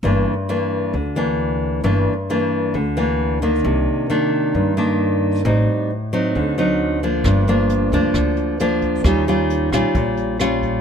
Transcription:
<<
  \new Staff \with { instrumentName = "Nylon-string guitar" } { \time 4/4 \key g \minor \tempo 4 = 133 << { <e bes d'>8 r8 <e bes d'>4 r8 <e bes d'>4. | <e bes d'>8 r8 <e bes d'>4 r8 <e bes d'>4 <ees bes d'>8~ | <ees bes d'>4 <ees bes d'>4. <ees bes d'>4. | <g c' ees'>4 r8 <fis c' ees'>4 <fis c' ees'>4 <f bes d'>8~ |
<f bes d'>8 <f bes d'>4 <f bes d'>4. <f bes d'>4 | <g des' f'>8 <g des' f'>4 <g des' f'>4. <g des' f'>4 | } \\ { g,2 d2 | g,2 d2 | c2 g,2 | a,2 d2 |
g,2 d2 | ees2 bes,2 | } >> }
  \new Staff \with { instrumentName = "Upright bass" } { \clef bass \time 4/4 \key g \minor g,,8 r4. d,2 | g,,8 r4. d,2 | c,8 r4. g,2 | a,,8 r4. d,2 |
g,,4. d,16 r16 d,2 | ees,4. bes,,16 r16 bes,,2 | }
  \new DrumStaff \with { instrumentName = "Drums" } \drummode { \time 4/4 r4 r4 r4 r4 | r4 r4 r4 r4 | r4 r4 r4 r4 | r4 r4 r4 r4 |
<hh bd ss>8 hh8 hh8 <hh bd>8 <hh bd ss>8 hh8 hh8 <hh bd>8 | <hh bd ss>8 hh8 hh8 <hh bd ss>8 <hh bd>8 hh8 <hh ss>8 <hh bd>8 | }
>>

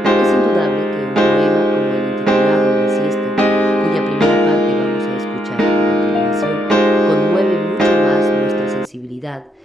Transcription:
\new Staff \with { instrumentName = "Grand piano" } { \time 4/4 \key f \minor \tempo 4 = 108 << { r1 | r1 | r2. f''8 d''8 | r1 | } \\ { <aes ees' f' g' c''>4. r8 <aes ees' f' g' c''>4. r8 | <aes c' ees' g' c''>4. r8 <aes c' ees' g' ees''>4. <aes bes ees' f' bes'>8~ | <aes bes ees' f' bes'>4 r4 <aes bes ees' f' bes'>4. r8 | <aes ees' f' g' c''>4. r8 <aes ees' f' g' c''>4. r8 | } >> }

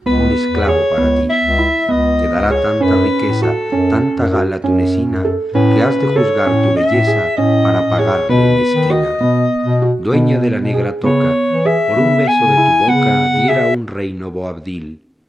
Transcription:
<<
  \new Staff \with { instrumentName = "Soprano saxophone" } { \time 9/8 \key cis \minor \tempo 4. = 66 b'4 cis''4 e''4 dis''4 cis''8 | b'4 a'4. r2 | b'4 cis''4 e''4 dis''4 cis''8 | b'4 dis''4. r2 |
cis''4 e''4 gis''4 fis''4 e''8 | }
  \new Staff \with { instrumentName = "Felt piano" } { \time 9/8 \key cis \minor b4 gis'8 b4 e'8 b4 gis'8 | cis'4 fis'8 cis'4 fis'8 cis'4 a'8 | cis'4 a'8 cis'4 gis'8 cis'4 gis'8 | b4 fis'8 b4 fis'8 b4 gis'8 |
b4 gis'8 b4 e'8 b4 gis'8 | }
  \new Staff \with { instrumentName = "Bass clarinet" } { \clef bass \time 9/8 \key cis \minor cis,8 r16 e,8 r16 cis,8 r16 cis,8 r16 cis,8. cis,8 r16 | fis,8 r16 a,8 r16 fis,8 r16 fis,8 r16 fis,8. fis,8 r16 | a,8 r16 cis8 r16 a,8 r16 a,8 r16 a,8. a,8 r16 | b,8 r16 dis8 r16 b,8 r16 b,8 r16 b,8. b,8 r16 |
cis8 r16 e8 r16 cis8 r16 cis8 r16 cis8. cis8 r16 | }
>>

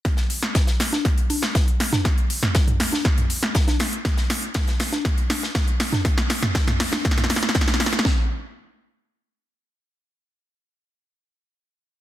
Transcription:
\new DrumStaff \with { instrumentName = "Drums" } \drummode { \time 4/4 \tempo 4 = 120 <hh bd sn>16 <hh sn>16 <hh hho>16 <hh sn>16 <hh bd sn>16 <hh sn>16 <hh hho sn>16 <cgho hh sn>16 <hh bd sn>16 hh16 <cgho hh hho>16 <hh sn>16 <hh bd sn>16 hh16 <hh hho sn>16 <cgho hh sn toml>16 | <hh bd sn>16 hh16 <hh hho>16 <hh sn toml>16 <hh bd sn>16 <hh toml>16 <hho sn>16 <cgho hh sn>16 <hh bd sn>16 <hh toml>16 <hh hho>16 <hh sn>16 <hh bd sn>16 <cgho hh sn>16 <hh hho sn>16 hh16 | <hh bd sn>16 <hh sn>16 <hh hho sn>16 hh16 <hh bd sn>16 <hh sn>16 <hh hho sn>16 <cgho hh sn>16 <hh bd sn>16 hh16 <cgho hh hho sn>16 <hh sn>16 <hh bd sn>16 hh16 <hh hho sn>16 <cgho hh sn toml>16 | <hh bd sn>16 <hh sn>16 <hh hho sn>16 <hh sn toml>16 <hh bd sn>16 <hh sn toml>16 <hho sn>16 <cgho sn>16 <hh bd sn>32 sn32 <hh sn toml>32 sn32 <hh hho sn>32 sn32 <hh sn>32 sn32 <hh bd sn>32 sn32 <cgho hh sn>32 sn32 <hh hho sn>32 sn32 <hh sn>32 sn32 |
<bd sn>4 r4 r4 r4 | r4 r4 r4 r4 | }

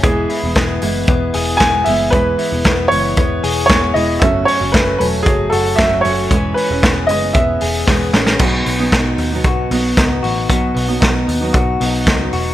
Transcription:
<<
  \new Staff \with { instrumentName = "Upright piano" } { \time 4/4 \key e \major \tempo 4 = 115 gis'2. gis''8 e''8 | b'4. cis''4. cis''8 dis''8 | e''8 cis''8 b'8 b'8 gis'8 a'8 e''8 cis''8~ | cis''8 b'4 dis''8 e''4 r4 |
r1 | r1 | }
  \new Staff \with { instrumentName = "Clean electric guitar" } { \time 4/4 \key e \major e8 e'8 b8 e'8 b8 gis'8 b8 e'8 | e8 e'8 b8 e'8 b8 gis'8 b8 e'8 | fis,8 cis'8 a8 cis'8 fis8 fis'8 a8 cis'8 | e8 cis'8 b8 cis'8 b8 gis'8 b8 cis'8 |
<b, fis'>8 b8 dis'8 b8 fis'8 b8 dis'8 fis'8 | <b, fis'>8 b8 dis'8 b8 fis'8 b8 dis'8 fis'8 | }
  \new Staff \with { instrumentName = "Steel-string acoustic guitar" } { \time 4/4 \key e \major <e gis b e'>8. <gis b e'>8. <e gis b e'>4. <e gis b e'>8 <e gis b e'>8 | <e gis b e'>8. <gis b e'>8. <e gis b e'>4. <e gis b e'>8 <e gis b e'>8 | <fis a cis' fis'>8. <a cis' fis'>8. <fis a cis' fis'>4. <fis a cis' fis'>8 <fis a cis' fis'>8 | <e gis cis' gis' b'>8. <cis' gis' b'>8. <gis cis' gis' b'>4. <gis cis' gis' b'>8 <gis cis' gis' b'>8 |
<b, fis b dis'>8. <b, fis b dis'>4 <b, fis b dis'>8. <b, fis b dis'>8. <fis b dis'>8. | <b, fis b dis'>8. <b, fis b dis'>4 <b, fis b dis'>8. <b, fis b dis'>8. <fis b dis'>8. | }
  \new Staff \with { instrumentName = "Picked electric bass" } { \clef bass \time 4/4 \key e \major e,,8 r16 e,,16 e,,8 fis,,8 e,,8 e,,8 e,,8 fis,,8 | e,,8 r16 e,,16 e,,8 fis,,8 e,,8 e,,8 e,,8 e,,8 | fis,,8 r16 fis,,16 fis,,8 e,,8 fis,,8 fis,,8 fis,,8 fis,,8 | e,,8 r16 e,,16 e,,8 fis,,8 e,,8 e,,8 e,,8 a,,8 |
b,,8 b,,8 b,,8 dis,8 b,,8 b,,8 cis,8 a,,8 | b,,8 b,,8 b,,8 dis,8 b,,8 b,,8 cis,8 e,,8 | }
  \new DrumStaff \with { instrumentName = "Drums" } \drummode { \time 4/4 <hh bd>8 hho8 <hh bd sn>8 hho8 <hh bd>8 hho8 <hh bd sn>8 hho8 | <hh bd>8 hho8 <hh bd sn>8 hho8 <hh bd>8 hho8 <hh bd sn>8 hho8 | <hh bd>8 hho8 <hh bd sn>8 hho8 <hh bd>8 hho8 <hh bd sn>8 hho8 | <hh bd>8 hho8 <hh bd sn>8 hho8 <hh bd>8 hho8 <bd sn>8 sn16 sn16 |
<cymc bd>8 hho8 <hh bd sn>8 hho8 <hh bd>8 hho8 <hh bd sn>8 hho8 | <hh bd>8 hho8 <hh bd sn>8 hho8 <hh bd>8 hho8 <hh bd sn>8 hho8 | }
>>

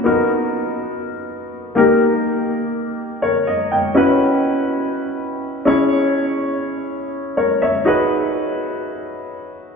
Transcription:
\new Staff \with { instrumentName = "Grand piano" } { \time 4/4 \key gis \minor \tempo 4 = 123 << { r1 | r2 r8 <ais' cis''>8 dis''8 <dis'' g''>8~ | <dis'' g''>8 r2. r8 | r2. <ais' cis''>8 <cis'' e''>8~ |
<cis'' e''>8 r2. r8 | } \\ { <b dis' fis' ais'>2.~ <b dis' fis' ais'>8 <ais dis' g' ais'>8~ | <ais dis' g' ais'>2.~ <ais dis' g' ais'>8 r8 | <cis' e' fis' b'>2.~ <cis' e' fis' b'>8 <cis' e' gis' cis''>8~ | <cis' e' gis' cis''>2.~ <cis' e' gis' cis''>8 r8 |
<dis' fis' gis' b'>1 | } >> }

